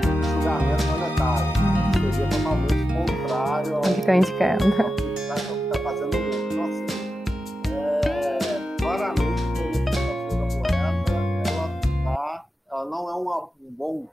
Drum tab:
SH |x-x-x-xxx-xxx-x-|x-xxx-x-x-x-x-x-|x-x-x-xxx-xxx-xx|x-xxx-xxx-x-x-x-|
SD |-o--o-------o---|-o--o-------o---|-o--o-------o---|-o--o-------o---|
BD |o-----o-o-o---o-|o-------o-o---o-|o-----o-o-o---o-|o-------o-o---o-|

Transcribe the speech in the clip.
enxugamento monetário, né? uhum. seria totalmente contrário ao, o que está indicando, ao que está tá fazendo no mundo. Então, assim, é, claramente a teoria quantitativa da moeda, ela tá, ela não é uma, um bom